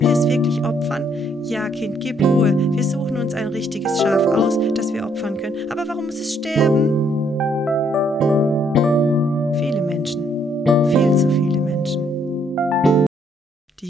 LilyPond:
\new Staff \with { instrumentName = "FM electric piano" } { \time 4/4 \key bes \lydian \tempo 4 = 110 << { r1 | r2. <bes' g''>16 <g' e''>16 <f' d''>16 <e' c''>16~ | <e' c''>16 r2. r8. | r4. g''8 e''8 d''8 c''4 |
r1 | r2. f''16 a''8. | } \\ { <d bes d' f' d''>1 | <d g c' f' c''>2.~ <d g c' f' c''>8 r8 | <a d' f' c''>1 | <d a e' g' c''>2. <d a e' g' c'' d''>4 |
<d bes d' f' c'' d''>4. r2 <d bes d' f' d''>8 | <d g c' e' f' c''>4. r2 <d g c' f' a'>8 | } >> }